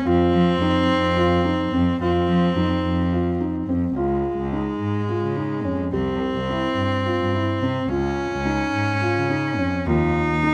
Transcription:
0.06 F2 C4 F4
0.33 F3
0.60 F2 D#4
0.88 F2
1.17 F4
1.45 D#4
1.73 F2 C4
2.01 F2 C4 F4
2.29 F3
2.56 F2 D#4
2.84 F2
3.13 F4
3.40 D#4
3.68 F2 C4
3.96 C#2 G#3 F4
4.38 C#2
4.53 D#4
4.80 G#2
5.09 F4
5.22 C#3
5.37 D#4
5.65 F2 C#4
5.93 C2 C4 G4
6.35 C2
6.49 E4
6.77 G2
7.06 F4
7.20 G2
7.33 E4
7.62 C3 C4
7.88 C#2 C#4 F4
8.33 C#2
8.46 D#4
8.74 G#2
9.02 F4
9.16 C#3
9.30 D#4
9.58 F2 C#4
9.86 D#2 D#4 F4
10.29 D#2
10.43 D#4

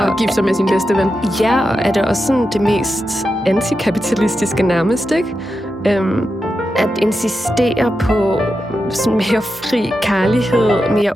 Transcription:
Already playing: C3 A3 C4 F4 F5 A5
0.08 A3 C6
0.25 C4 F4
0.39 C3
0.53 C4 F4
0.67 C4 F4 A#5
0.82 A3
0.95 D2 A5
1.10 D4 F4
1.25 A3
1.38 D4 F4
1.50 D4 F4 G5
1.68 A2
1.80 A3 F5
1.95 D4 F4
2.10 A2
2.23 D4 F4
2.39 D4 F4
2.53 A3
2.65 C2 A5
2.83 E4
2.97 A3
3.12 E4
3.25 E4 G5
3.42 C3
3.56 A#1 D5
3.73 D4 F4
3.89 A3
4.04 D4 F4 C5
4.18 D4 F4 A#4
4.38 F2
4.51 C2 G4
4.68 C4 E4
4.85 G3
5.00 C4 E4
5.17 C4 E4
5.32 G2
5.48 G3
5.63 C4 E4
5.80 G2
5.96 C4 E4
6.11 C4 E4
6.29 G3
6.42 F2 A4
6.59 A#4
6.75 A3 C4 F4 C5
7.45 A1 F5
7.78 A3 C4 F4
8.09 E5
8.37 A#1 D5
8.71 G3 D4 G4
8.99 C5
9.29 A#4
9.63 G3 D4 G4
9.91 D5
10.22 B1 B4
10.52 F3 D4 G4 C5
10.69 E5
10.82 D5

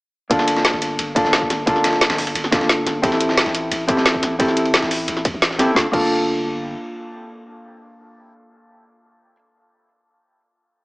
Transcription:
0.30 G1 A#3 D4 F4 A4, kick, closed hi-hat, ride
0.39 snare
0.48 closed hi-hat, ride
0.56 F1, snare
0.65 snare, closed hi-hat, ride
0.74 G1, snare
0.82 closed hi-hat, ride
0.99 G1, closed hi-hat, ride
1.15 A#3 D4 F4 A4, kick, closed hi-hat, ride
1.25 G1, snare
1.33 snare, closed hi-hat, ride
1.42 kick
1.50 G1, snare, closed hi-hat, ride
1.66 G1 A#3 D4 F4 A4, kick, closed hi-hat, ride
1.76 snare
1.84 snare, closed hi-hat, ride
1.93 F1, snare
2.01 snare, closed hi-hat, ride
2.10 G1, snare, ride
2.18 snare, open hi-hat
2.27 ride
2.35 G1, closed hi-hat, ride
2.44 snare
2.51 A#3 D4 F4 A4, kick, snare, closed hi-hat, ride
2.61 G1, snare
2.69 snare, closed hi-hat, ride
2.86 G1, snare, closed hi-hat, ride
3.02 A1 C4 E4 G4 A4, kick, closed hi-hat, ride
3.12 snare
3.20 closed hi-hat, ride
3.29 G1, snare
3.37 snare, closed hi-hat, ride
3.46 A1, snare
3.54 closed hi-hat, ride
3.71 A1, closed hi-hat, ride
3.88 C4 E4 G4 A4, kick, closed hi-hat, ride
3.97 A1, snare
4.06 snare, closed hi-hat, ride
4.14 kick
4.23 A1, snare, closed hi-hat, ride
4.39 A1 C4 E4 G4 A4, kick, closed hi-hat, ride
4.48 snare
4.57 closed hi-hat, ride
4.66 G1, ride
4.74 snare, closed hi-hat, ride
4.82 A1, snare
4.91 open hi-hat, ride
5.08 A1, closed hi-hat, ride
5.17 snare
5.25 kick, closed hi-hat, ride
5.34 A1
5.42 snare, closed hi-hat, ride
5.51 snare
5.59 A1 C4 E4 G4 A4, snare, closed hi-hat, ride
5.75 G1 A#3 D4 F4 A4, kick, snare
5.92 G1 A#3 D4 F4 A4, kick, crash

